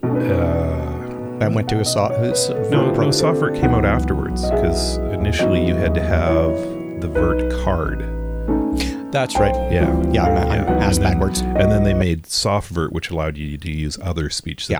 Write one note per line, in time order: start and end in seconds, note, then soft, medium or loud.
0.00 2.66 B2 medium
0.00 0.10 B4 medium
0.06 2.68 A3 medium
0.06 2.69 C#4 medium
0.12 0.18 D4 soft
0.12 1.42 B4 medium
0.19 2.74 D#4 medium
1.67 1.85 F#5 medium
1.86 2.09 D#5 medium
2.10 2.29 C#5 medium
2.31 2.53 B4 medium
2.55 2.96 A4 soft
2.72 3.61 D3 medium
2.72 3.61 A3 medium
2.72 3.15 D4 medium
2.72 3.62 E4 medium
2.72 3.63 F4 medium
2.72 3.19 B4 medium
2.77 3.63 G4 medium
2.77 3.64 C5 medium
3.19 3.59 C4 medium
3.19 3.63 A4 medium
3.62 4.21 C#2 loud
3.62 4.22 E3 medium
3.62 4.22 F#3 soft
3.62 4.23 B3 soft
3.62 4.23 D#4 medium
3.62 4.41 B4 medium
3.62 4.46 F#5 medium
4.31 5.07 B1 medium
4.43 4.50 D#5 medium
4.51 5.35 G#4 medium
4.51 5.34 E5 medium
5.19 5.36 D#2 medium
5.39 5.79 E3 soft
5.39 5.79 F#3 soft
5.39 5.79 B3 soft
5.39 5.79 D#4 soft
5.39 6.23 F#4 medium
5.39 6.29 D#5 medium
5.83 6.21 D#2 medium
6.27 7.11 E4 medium
6.27 7.17 C#5 medium
7.15 7.75 B1 loud
7.15 8.48 D#4 medium
7.15 9.42 B4 loud
7.84 8.60 A1 medium
8.48 9.76 A3 medium
8.48 9.76 C#4 medium
8.48 9.76 D#4 medium
8.72 8.89 B1 medium
9.35 9.74 B1 medium
9.35 10.20 C5 medium
9.35 10.26 G5 loud
9.80 10.56 D2 loud
9.80 10.64 E3 medium
9.80 10.64 F3 medium
9.80 10.64 G3 medium
9.80 10.64 C4 medium
10.24 10.65 A4 medium
10.24 10.69 F5 loud
10.67 11.27 C#2 loud
10.67 11.28 E3 medium
10.67 11.28 F#3 medium
10.67 11.29 B3 soft
10.67 11.29 D#4 medium
10.67 11.53 B4 medium
10.67 11.58 F#5 loud
11.36 12.02 B1 medium
11.55 11.67 F#4 medium
11.55 11.65 D#5 loud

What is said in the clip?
Uh, I went to a so- his no, Pro- no, SoftVert came out afterwards because initially you had to have the Vert card. That's right. Yeah. Yeah, I'm, yeah. I'm asked and then, backwards. And then they made SoftVert, which allowed you to use other speech Yeah.